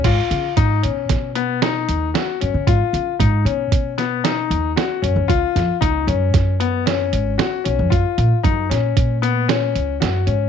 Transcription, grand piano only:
X:1
M:5/4
L:1/8
Q:1/4=114
K:G#dor
V:1 name="Grand piano"
E2 D C2 B, D2 F C | E2 D C2 B, D2 F C | E2 D C2 B, C2 F C | E2 D C2 B, C2 F C |]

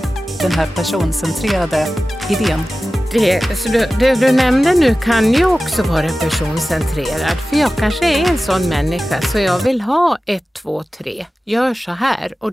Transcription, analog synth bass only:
X:1
M:4/4
L:1/16
Q:1/4=124
K:Gm
V:1 name="Analog synth bass" clef=bass
G,,, z G,,, G,,, G,,, G,,, G,,, G,, G,,, z G,, G,,, G,,, z G,,, G,, | G,,, z G,,, G,,, G,,, G,,, G,,, G,, G,,, z D,, G,,, G,,, z G,,, G,,, | E,, z E,, E,, E,, E,, E,, E,,, E,, z E,,, E,, E,, z E,, E,,, | E,, z E,, E,, E,, E,, E,, E,,, E,, z E,,, E,, E,, z E,, E,,, |
C,, z C,, C,, C,, C,, C,, G,,, C,, z G,,, C,, C,, z C,, G,,, |]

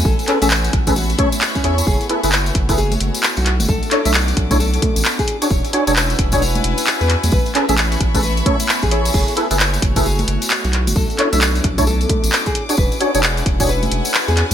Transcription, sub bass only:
X:1
M:4/4
L:1/16
Q:"Swing 16ths" 1/4=132
K:Emix
V:1 name="Sub bass" clef=bass
A,,, z2 A,,,3 A,,,4 z4 E,, z | F,,, z2 F,,,3 F,,,4 F,,, z2 B,,,2 F,,, | B,,, z2 B,,,3 B,,,4 z A,,, z4 | E,,, z2 E,,,3 E,,,4 E,,, z2 E,, z E,, |
A,,, z2 A,,,3 A,,,4 z3 A,,,3 | F,,, z2 F,,,3 F,,,4 F,,, z2 B,,,2 F,,, | B,,, z2 B,,,3 B,,,4 z A,,, z4 | E,,, z2 E,,,3 E,,,4 E,,, z2 E,, z2 |]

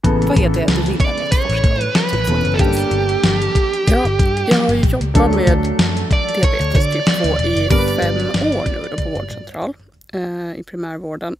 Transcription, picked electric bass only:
X:1
M:4/4
L:1/16
Q:"Swing 16ths" 1/4=94
K:Amix
V:1 name="Picked electric bass" clef=bass
A,,,2 A,,,2 C,,2 z3 A,,, A,,2 z A,,, E,,, F,,, | G,,,2 G,,,2 G,,,2 z3 G,,, G,,2 z G,,, _B,,, C,, | D,,2 D,,2 F,,2 z3 D,, D,2 z D,, E,,, F,,, | G,,,2 G,,,2 G,,,2 z3 G,,, G,,2 z G,,, E,,, F,,, |]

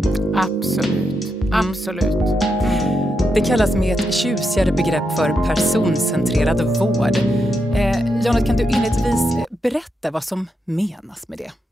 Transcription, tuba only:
X:1
M:4/4
L:1/16
Q:1/4=76
K:Fphr
V:1 name="Tuba" clef=bass
A,,,2 z G,,,4 z3 A,,,2 z B,,, G,,,2 | F,,,4 z2 G,,, G,,,2 z F,,, F,, F,,, =A,,, z _C,, | B,,,2 z C,,4 z3 =D,,2 z B,,, _F,,2 |]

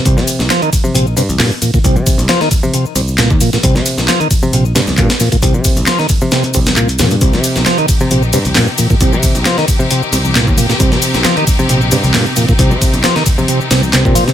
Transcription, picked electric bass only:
X:1
M:4/4
L:1/16
Q:"Swing 16ths" 1/4=134
K:Cm
V:1 name="Picked electric bass" clef=bass
C,, C,2 C,, z3 C, B,,,2 G,, C,, G,, z3 | C,, C,2 C,, z3 C, z2 C,,3 E,, z2 | C,, C,2 C,, z3 C, B,,,2 G,, C,, G,, z3 | C,, C,2 C,, z3 C,3 C,,4 F,, G,, |
C,, C,2 C,, z3 C, B,,,2 G,, C,, G,, z3 | C,, C,2 C,, z3 C, z2 C,,3 E,, z2 | C,, C,2 C,, z3 C, B,,,2 G,, C,, G,, z3 | C,, C,2 C,, z3 C, z2 C,,2 C,, B,,2 C, |]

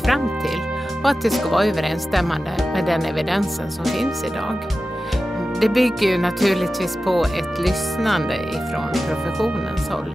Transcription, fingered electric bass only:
X:1
M:6/8
L:1/8
Q:3/8=47
K:Eb
V:1 name="Fingered electric bass" clef=bass
E,,2 E,,3 D,, | E,,2 E,,3 =A,,, | B,,,2 B,,,3 D,, | E,,2 E,, E,,2 D,, |]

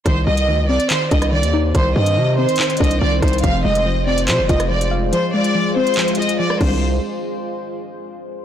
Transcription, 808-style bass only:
X:1
M:4/4
L:1/16
Q:1/4=142
K:Cm
V:1 name="808-style bass" clef=bass
C,,2 C,,2 D,,3/2 C,,3/2 z3 C,,3 E,,3 | C,,2 G,,2 C,3 z3 C,,2 C,,2 C,,2 | F,,,2 F,,,6 C, F,,, F,,,6 | z12 z2 C,,2- |
C,,2 z12 z2 |]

